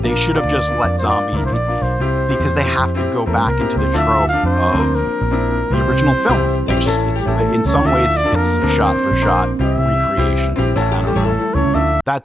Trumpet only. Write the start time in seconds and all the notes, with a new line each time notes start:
0.08 A#4
0.37 D5
0.99 C5
1.08 D5
1.37 A#4
1.45 C5
1.53 D5
1.82 C5
3.27 A4
3.47 A#4
3.78 C5
3.97 E5
4.29 F5
4.45 C5
4.95 A#4
5.74 C5
7.20 G4
7.36 A4
7.67 C#5
7.86 E5
8.17 D5
8.35 A#4
8.83 C5
9.64 E5
11.06 G4
11.25 A4
11.54 C#5
11.75 E5